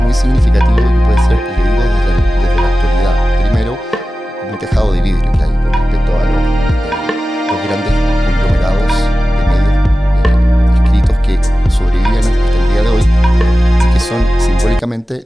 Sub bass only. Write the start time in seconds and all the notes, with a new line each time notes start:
Already playing: F1
0.38 A#1
1.57 F1
4.72 D#1
7.88 D#1
9.46 G1
10.25 A#1
11.04 F1
13.01 A#1
14.20 F1